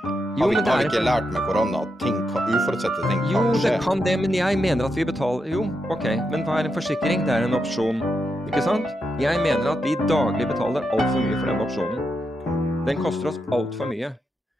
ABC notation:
X:1
M:4/4
L:1/16
Q:"Swing" 1/4=120
K:G
V:1 name="Grand piano"
[dd']4 [ff']2 [ee']4 [dd']2 [Bb]2 z2 | [dd']2 [ee']2 [=f=f']2 [dd']2 [cc']2 [Bb]2 [Aa]4 | [Gg]12- [Gg]2 c e | d f e2 f e d2 [_B_de]4 _e4 |
[GBd]4 [Bdf]2 e3 c d2 B d c2 | d =f e d c e d e [c^f]4 [Gce]2 c B | [DFA]12 z2 c z |]
V:2 name="Grand piano" clef=bass
G,,4 [G,B,D]4 D,,4 [G,B,D]4 | G,,4 [G,B,=F]4 [C,G,CE]4 [D,^F,CD]4 | [G,,,G,,]4 [D,,,D,,]4 [G,B,D]4 [G,,,G,,]4 | [G,,,G,,]4 [G,B,D]4 [G,,,G,,]4 [G,_B,_D]4 |
[G,,,G,,]4 [G,B,D]4 [D,,D,]4 [G,B,D]4 | [G,,,G,,]4 [G,B,=F]4 [C,,C,]4 [G,CE]4 | [D,,D,]4 [E,,E,]4 [F,,F,]4 [A,,A,]4 |]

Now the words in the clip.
Har vi, jo, har vi ikke lært med korona at ting, uforutsette ting kan skje? Jo, det kan det, men jeg mener at vi betaler Jo, ok, men hva er en forsikring? Det er en opsjon. Ikke sant? Jeg mener at vi daglig betaler altfor mye for den opsjonen. Okay. Den koster oss altfor mye.